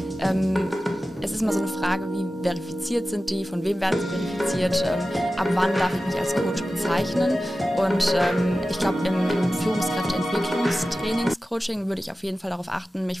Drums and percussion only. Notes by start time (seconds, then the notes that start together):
0.10 shaker
0.25 kick, low conga, shaker
0.42 shaker
0.56 cross-stick, high conga
0.72 cross-stick, shaker
0.86 kick, cross-stick, high conga, shaker
1.03 kick, shaker
1.17 low conga
1.34 shaker
3.92 kick, cross-stick, crash, low conga, shaker
4.09 high conga, shaker
4.23 high conga
4.39 cross-stick, shaker
4.53 kick, mid tom, shaker
4.71 high conga, shaker
4.84 high conga, low conga, shaker
5.00 shaker
5.15 kick, low conga, shaker
5.32 shaker
5.46 cross-stick, high conga
5.62 cross-stick, shaker
5.76 kick, cross-stick, clap, high conga, shaker
5.93 kick, shaker
6.07 low conga
6.24 shaker
6.37 kick, cross-stick, low conga, shaker
6.54 high conga, shaker
6.68 high conga
6.84 cross-stick, shaker
6.98 kick, mid tom, shaker
7.16 high conga, shaker
7.29 high conga, low conga, shaker
7.45 shaker
7.60 kick, low conga, shaker
7.77 shaker
7.90 cross-stick, high conga
8.07 cross-stick, shaker
8.20 kick, cross-stick, clap, high conga, shaker
8.38 kick, shaker
8.51 low conga
8.69 shaker
8.82 kick, cross-stick, low conga, shaker
8.99 high conga, shaker
9.12 high conga
9.29 cross-stick, shaker
9.43 kick, mid tom, shaker
9.60 high conga, shaker
9.74 high conga, low conga, shaker
9.90 shaker
10.04 kick, low conga, shaker
10.22 shaker
10.35 cross-stick, high conga
10.51 cross-stick, shaker
10.65 kick, cross-stick, clap, high conga, shaker
10.82 kick, shaker
10.96 low conga
11.13 shaker
11.26 kick, cross-stick, low conga, shaker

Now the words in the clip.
Ähm, es ist immer so eine Frage, wie verifiziert sind die, von wem werden sie verifiziert, ähm, ab wann darf ich mich als Coach bezeichnen. Und ähm, ich glaube, im, im Führungskräfteentwicklungstrainingscoaching würde ich auf jeden Fall darauf achten, mich